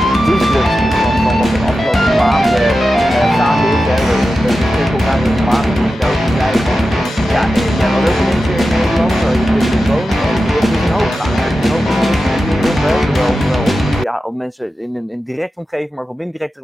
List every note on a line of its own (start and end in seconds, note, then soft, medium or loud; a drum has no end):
0.00 0.14 C2 loud
0.00 3.94 D3 medium
0.00 3.93 A3 medium
0.00 3.95 C4 medium
0.00 3.93 F5 medium
0.00 0.12 C6 loud
0.00 kick medium
0.04 0.15 C3 medium
0.04 0.16 G3 loud
0.14 0.27 D1 medium
0.14 0.29 D2 medium
0.14 0.29 A2 medium
0.14 0.62 D6 loud
0.14 kick loud
0.14 crash medium
0.28 0.40 D1 medium
0.28 0.41 D2 medium
0.28 0.41 A2 medium
0.28 kick medium
0.38 0.53 D1 medium
0.38 0.52 A2 medium
0.38 snare loud
0.38 crash medium
0.42 0.53 D2 medium
0.42 0.54 A2 medium
0.53 0.65 D1 medium
0.53 0.66 D2 medium
0.53 0.66 A2 loud
0.53 kick loud
0.65 0.78 A1 loud
0.65 0.79 A2 medium
0.65 0.79 E3 loud
0.65 1.38 A5 medium
0.65 kick medium
0.65 crash medium
0.79 0.91 D1 medium
0.79 0.92 D2 medium
0.79 0.93 A2 medium
0.79 kick medium
0.91 1.04 D1 medium
0.91 1.05 D2 medium
0.91 1.05 A2 loud
0.91 kick loud
0.91 crash medium
1.04 1.16 D1 medium
1.04 1.18 D2 medium
1.04 1.18 A2 medium
1.04 kick medium
1.17 1.29 D1 medium
1.17 1.31 D2 medium
1.17 1.31 A2 medium
1.17 kick medium
1.17 crash medium
1.27 1.42 D1 medium
1.27 1.38 D2 medium
1.27 1.39 A2 medium
1.27 kick medium
1.32 1.44 D2 medium
1.32 1.44 A2 medium
1.39 1.52 D2 medium
1.39 1.52 A2 medium
1.39 crash medium
1.44 1.54 D1 medium
1.44 1.56 D2 medium
1.44 1.57 A2 medium
1.44 snare loud
1.53 1.67 D1 medium
1.53 1.69 D2 medium
1.53 1.67 A2 medium
1.53 kick medium
1.58 1.69 A2 medium
1.68 1.80 D1 medium
1.68 1.82 D2 medium
1.68 1.82 A2 medium
1.68 kick medium
1.68 crash medium
1.79 1.95 E5 loud
1.79 muted fingered electric bass stroke soft
1.79 muted distorted electric guitar stroke medium
1.94 2.05 G1 loud
1.94 2.07 G2 medium
1.94 2.07 D3 loud
1.94 2.06 F5 loud
1.94 kick loud
1.94 crash medium
2.07 2.18 A1 loud
2.07 2.20 A2 medium
2.07 2.20 E3 medium
2.07 2.19 D#5 medium
2.07 kick medium
2.19 2.31 D1 medium
2.19 2.33 D2 medium
2.19 2.31 F5 loud
2.19 kick medium
2.19 crash medium
2.23 2.34 A2 medium
2.31 2.43 G1 loud
2.31 2.45 G2 medium
2.31 2.45 D3 loud
2.31 2.43 G5 loud
2.31 kick medium
2.43 2.57 D1 medium
2.43 2.56 F5 medium
2.43 snare loud
2.43 crash medium
2.47 2.59 D2 medium
2.47 2.59 A2 medium
2.55 2.69 D1 medium
2.55 2.69 D5 medium
2.55 kick loud
2.60 2.71 D2 medium
2.60 2.71 A2 loud
2.69 2.94 C2 medium
2.69 2.96 C3 medium
2.69 2.96 G3 medium
2.69 2.81 C5 medium
2.69 kick medium
2.69 crash medium
2.74 2.97 C4 loud
2.81 2.94 D#5 medium
2.94 3.09 F1 medium
2.94 3.08 F2 medium
2.94 3.09 C3 loud
2.94 3.07 F5 medium
2.94 snare medium
3.09 3.21 D1 medium
3.09 3.21 D2 medium
3.09 3.21 A2 loud
3.09 3.21 F#5 medium
3.09 snare medium
3.21 3.45 A#1 medium
3.21 3.46 A#2 medium
3.21 3.47 F3 loud
3.21 3.47 A#3 loud
3.21 3.34 G5 loud
3.21 high tom medium
3.31 3.44 A5 loud
3.31 high tom medium
3.45 3.82 A1 loud
3.45 3.84 A2 loud
3.45 3.84 E3 loud
3.45 3.85 A3 loud
3.45 3.81 A5 medium
3.45 mid tom loud
3.58 mid tom medium
3.72 floor tom loud
3.85 3.97 D1 medium
3.85 3.97 D2 medium
3.85 3.97 A2 loud
3.85 floor tom loud
3.97 4.10 D1 loud
3.97 4.10 D2 medium
3.97 4.10 A2 loud
3.97 14.04 D3 medium
3.97 12.11 A3 medium
3.97 14.04 D4 medium
3.97 12.11 F4 medium
3.97 kick loud
3.97 crash loud
3.97 crash medium
4.11 4.22 C2 medium
4.11 4.22 C3 medium
4.11 4.22 G3 medium
4.11 kick medium
4.22 4.35 D1 medium
4.22 4.35 D2 medium
4.22 4.34 A2 medium
4.22 kick medium
4.22 crash medium
4.35 4.48 D1 medium
4.35 4.47 D2 medium
4.35 4.48 A2 medium
4.35 kick medium
4.48 4.61 D1 medium
4.48 4.59 D2 medium
4.48 4.60 A2 medium
4.48 snare loud
4.48 crash medium
4.61 4.73 D1 medium
4.61 4.73 D2 medium
4.61 4.72 A2 loud
4.61 kick loud
4.73 4.86 A1 loud
4.73 4.85 A2 medium
4.73 4.86 E3 loud
4.73 kick medium
4.73 crash medium
4.86 4.99 D1 medium
4.86 4.98 D2 medium
4.86 4.98 A2 medium
4.86 kick medium
4.99 5.12 D1 loud
4.99 5.10 D2 medium
4.99 5.11 A2 medium
4.99 kick loud
4.99 crash medium
5.11 5.24 D1 medium
5.11 5.24 D2 medium
5.11 5.24 A2 medium
5.11 kick medium
5.25 5.37 D1 medium
5.25 5.35 D2 medium
5.25 5.36 A2 medium
5.25 kick medium
5.25 crash medium
5.36 5.49 D1 medium
5.36 5.48 D2 medium
5.36 5.48 A2 medium
5.36 kick medium
5.49 5.62 D1 medium
5.49 5.62 D2 medium
5.49 5.63 A2 medium
5.49 snare loud
5.49 crash medium
5.63 5.75 D1 medium
5.63 5.75 D2 medium
5.63 5.75 A2 medium
5.63 kick loud
5.76 5.88 D1 medium
5.76 5.87 D2 medium
5.76 5.89 A2 medium
5.76 kick medium
5.76 crash medium
5.88 muted distorted electric guitar stroke medium
5.88 muted fingered electric bass stroke soft
6.01 6.14 G1 loud
6.01 6.13 G2 medium
6.01 6.14 D3 loud
6.01 kick loud
6.01 crash medium
6.14 6.26 A1 loud
6.14 6.26 A2 medium
6.14 6.26 E3 medium
6.14 kick medium
6.26 6.39 D1 medium
6.26 6.39 D2 medium
6.26 6.39 A2 medium
6.26 kick medium
6.26 crash medium
6.39 6.52 G1 medium
6.39 6.52 G2 medium
6.39 6.52 D3 loud
6.39 kick medium
6.53 6.65 D1 medium
6.53 6.64 D2 medium
6.53 6.65 A2 medium
6.53 snare loud
6.53 crash medium
6.65 6.78 D1 loud
6.65 6.76 D2 loud
6.65 6.77 A2 loud
6.65 kick medium
6.78 6.91 D1 medium
6.78 6.91 D2 medium
6.78 6.91 A2 medium
6.78 kick medium
6.78 crash medium
6.91 7.03 E1 loud
6.91 7.03 E2 medium
6.91 7.03 B2 loud
6.91 kick medium
7.04 muted distorted electric guitar stroke medium
7.04 muted fingered electric bass stroke soft
7.04 crash loud
7.17 7.29 D1 medium
7.17 7.29 D2 medium
7.17 7.30 A2 medium
7.17 kick medium
7.29 7.42 F1 loud
7.29 7.41 F2 medium
7.29 7.42 C3 loud
7.29 kick medium
7.29 crash medium
7.43 7.55 D1 medium
7.43 7.54 D2 medium
7.43 7.54 A2 medium
7.43 kick medium
7.55 7.68 D1 medium
7.55 7.67 D2 medium
7.55 7.68 A2 medium
7.55 snare loud
7.55 crash loud
7.68 7.80 D1 medium
7.68 7.81 D2 medium
7.68 7.81 A2 medium
7.68 kick medium
7.80 8.05 C2 loud
7.80 8.06 C3 medium
7.80 8.06 G3 loud
7.80 8.06 C4 loud
7.80 kick medium
7.80 crash medium
8.07 8.19 D1 loud
8.07 8.18 D2 medium
8.07 8.19 A2 loud
8.07 kick loud
8.07 crash medium
8.19 8.31 C2 loud
8.19 8.31 C3 medium
8.19 8.31 G3 medium
8.19 kick medium
8.32 8.44 D1 medium
8.32 8.44 D2 medium
8.32 8.45 A2 medium
8.32 kick medium
8.32 crash medium
8.45 8.56 D1 medium
8.45 8.58 D2 medium
8.45 8.58 A2 medium
8.45 kick medium
8.58 8.70 D1 medium
8.58 8.70 D2 medium
8.58 8.70 A2 medium
8.58 snare loud
8.58 crash medium
8.71 8.83 D1 loud
8.71 8.82 D2 loud
8.71 8.82 A2 loud
8.71 kick medium
8.83 8.95 A1 medium
8.83 8.95 A2 medium
8.83 8.95 E3 loud
8.83 kick medium
8.83 crash medium
8.96 9.08 D1 medium
8.96 9.08 D2 medium
8.96 9.09 A2 medium
8.96 kick medium
9.09 9.21 D1 loud
9.09 9.21 D2 medium
9.09 9.21 A2 loud
9.09 kick loud
9.09 crash medium
9.22 9.33 D1 medium
9.22 9.34 D2 medium
9.22 9.34 A2 medium
9.22 kick medium
9.35 9.46 D1 medium
9.35 9.46 D2 medium
9.35 9.46 A2 medium
9.35 kick medium
9.35 crash medium
9.47 9.59 D1 medium
9.47 9.58 D2 medium
9.47 9.58 A2 medium
9.47 kick medium
9.59 9.71 D1 medium
9.59 9.71 D2 medium
9.59 9.71 A2 medium
9.59 snare loud
9.59 crash medium
9.72 9.84 D1 medium
9.72 9.84 D2 medium
9.72 9.84 A2 medium
9.72 kick loud
9.85 9.97 D1 medium
9.85 9.97 D2 medium
9.85 9.98 A2 medium
9.85 kick medium
9.85 crash medium
9.98 muted distorted electric guitar stroke medium
9.98 muted fingered electric bass stroke soft
10.11 10.23 G1 medium
10.11 10.23 G2 medium
10.11 10.23 D3 loud
10.11 kick loud
10.11 crash medium
10.23 10.35 A1 loud
10.23 10.35 A2 medium
10.23 10.35 E3 medium
10.23 kick medium
10.36 10.48 D1 medium
10.36 10.47 D2 medium
10.36 10.48 A2 medium
10.36 kick medium
10.36 crash medium
10.48 10.59 G1 medium
10.48 10.60 G2 medium
10.48 10.60 D3 loud
10.48 kick medium
10.60 10.72 D1 medium
10.60 10.72 D2 medium
10.60 10.73 A2 medium
10.60 snare loud
10.60 crash medium
10.73 10.86 D1 medium
10.73 10.86 D2 loud
10.73 10.86 A2 loud
10.73 kick medium
10.87 10.99 D1 medium
10.87 10.98 D2 medium
10.87 10.98 A2 medium
10.87 kick medium
10.87 crash medium
10.98 11.11 E1 medium
10.98 11.11 E2 medium
10.98 11.11 B2 loud
10.98 kick medium
11.11 muted distorted electric guitar stroke medium
11.11 muted fingered electric bass stroke soft
11.11 crash medium
11.25 11.37 D1 medium
11.25 11.37 D2 medium
11.25 11.38 A2 medium
11.25 kick medium
11.38 11.50 F1 medium
11.38 11.48 F2 medium
11.38 11.49 C3 loud
11.38 kick medium
11.38 crash medium
11.49 11.62 D1 medium
11.49 11.61 D2 medium
11.49 11.61 A2 medium
11.49 kick medium
11.62 11.74 D1 medium
11.62 11.72 D2 medium
11.62 11.73 A2 medium
11.62 snare loud
11.62 crash medium
11.74 11.87 D1 medium
11.74 11.86 D2 medium
11.74 11.87 A2 medium
11.87 12.12 C2 medium
11.87 12.11 C3 medium
11.87 12.12 G3 loud
11.87 12.13 C4 loud
11.87 snare medium
12.02 snare loud
12.11 12.26 G1 loud
12.11 12.24 G2 medium
12.11 12.25 D3 loud
12.11 kick loud
12.11 crash medium
12.16 14.04 G3 medium
12.24 12.39 F1 medium
12.24 12.37 F2 medium
12.24 12.37 C3 medium
12.24 kick medium
12.38 12.51 G1 medium
12.38 12.50 G2 medium
12.38 12.50 D3 medium
12.38 kick medium
12.38 crash medium
12.51 12.63 G1 medium
12.51 12.63 G2 medium
12.51 12.63 D3 medium
12.51 kick medium
12.60 12.76 G1 medium
12.60 12.76 G2 medium
12.60 12.74 D3 medium
12.60 crash medium
12.64 12.76 D3 medium
12.64 snare loud
12.77 12.89 G1 loud
12.77 12.90 G2 loud
12.77 12.89 D3 loud
12.77 kick loud
12.88 13.02 D2 loud
12.88 13.03 D3 medium
12.88 13.03 A3 loud
12.88 kick medium
12.88 crash medium
13.03 13.15 G1 medium
13.03 13.14 G2 medium
13.03 13.14 D3 medium
13.03 kick medium
13.15 13.28 G1 loud
13.15 13.26 G2 medium
13.15 13.27 D3 medium
13.15 kick loud
13.15 crash medium
13.27 13.41 G1 medium
13.27 13.40 G2 medium
13.27 13.41 D3 medium
13.27 kick medium
13.41 13.54 G1 medium
13.41 13.53 G2 medium
13.41 13.54 D3 medium
13.41 kick medium
13.41 crash medium
13.54 13.66 G1 medium
13.54 13.65 G2 medium
13.54 13.66 D3 medium
13.54 kick medium
13.66 13.79 G1 medium
13.66 13.79 G2 medium
13.66 13.79 D3 medium
13.66 snare loud
13.66 crash medium
13.80 13.92 G1 medium
13.80 13.91 G2 medium
13.80 13.90 D3 medium
13.80 kick loud
13.92 14.04 G1 medium
13.92 14.04 G2 medium
13.92 14.04 D3 medium
13.92 kick medium
13.92 crash medium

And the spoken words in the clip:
disruptie van, van wat er de afgelopen maanden uh, gaande is. Hè. We, we, spreken elkaar regelmatig en wat je daar ook in zei van... Ja, eh, jij was ook ineens weer in Nederland, terwijl je in Dublin woont. En er is een hoop gaande. Er is een hoop onrust in de wereld. Hè. Zowel, zowel op, ja, op mensen in een in directe omgeving, maar ook op indirecte